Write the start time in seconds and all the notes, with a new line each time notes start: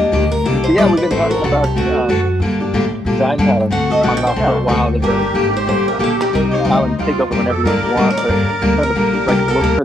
Already playing: D#2 D#5
0.00 A#3 D4 G4
0.12 D2 D#3 G3 A#3 D4 G4
0.32 A#4
0.44 C2 D#3 G3 A#3 D4 G4 A4
0.64 C5
0.78 A#1 D#3 G3 A#3 D4 G4 D5
0.97 B4, muted upright bass stroke
1.10 A1 D3 A3 C4 F#4 A4 C5
1.30 C4 F#4 A4 A#4
1.44 C2 D3 A3 C4 F#4 A4
1.64 G4
1.76 D2 D3 A3 C4 F#4 A4
2.08 F#2 D3 A3 C4 F#4 A4
2.40 G2 D3 G3 A#3 D4 G4
2.60 A#3 D4 G4
2.73 A2 D3 G3 A#3 D4 G4
3.05 A#2 D3 G3 A#3 D4 G4
3.38 G2 D3 G3 A#3 D4 G4
3.71 D2 D3 A3 C4 F#4 A4 F#5
3.90 C4 F#4 A4 D#5
4.03 A#1 D3 A3 C4 F#4 A4 F#5
4.17 G5
4.27 C5
4.36 C2 D3 A3 C4 F#4 A4
4.68 D2 D3 A3 C4 F#4 A4
5.00 G1 D3 G3 A#3 D4 G4 A#4
5.20 A#3 D4 G4
5.34 G#1 D3 G3 A#3 D4 G4
5.57 C5
5.67 A1 D3 G3 A#3 D4 G4 C5
5.88 A#4
5.99 A#1 D3 G3 A#3 D4 G4
6.04 A4
6.22 G4
6.33 C2 C3 G3 C4 D#4 G4 A#4
6.51 C4 D#4 G4 C5
6.65 D2 C3 G3 C4 D#4 G4
6.99 D#2 C3 G3 C4 D#4 F4 G4
7.31 F2 C3 G3 C4 D#4 G4
7.49 A4
7.63 G2 D3 G3 A#3 D4 G4 A#4 D5
7.82 A#3 D4 G4, muted upright bass stroke
7.96 A2 D3 G3 A#3 D4 G4
8.10 C#5
8.17 D5
8.28 G2 D3 G3 A#3 D4 G4
8.61 D2 D3 G3 A#3 D4 G4
8.83 A#4
8.94 A#1 D3 G3 A#3 D4 G4
9.13 A#3 D4 G4
9.26 C2 D3 G3 A#3 D4 G4
9.48 A4
9.59 D2 D3 G3 A#3 D4 G4
9.64 A#4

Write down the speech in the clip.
Hmm So yeah, we've been talking about um, design patterns on and off for a while. There's a uh, Alan take over whenever you want, but trying to like look for